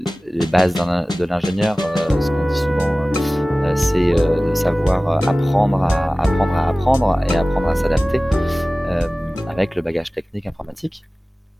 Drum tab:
HH |------------|x---x-x---x-|x---x-x---x-|x---x-x---x-|
SD |o-ooo-o-oooo|------r-----|------r-----|------r-----|
BD |------------|o---------o-|o---o-----o-|o---------o-|

HH |x---x-x---x-|
SD |------r-----|
BD |o---o-----o-|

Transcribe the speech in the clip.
les bases de l'ingénieur. ce qu'on dit souvent, c'est de savoir apprendre à apprendre apprendre et apprendre à s'adapter avec le bagage technique informatique.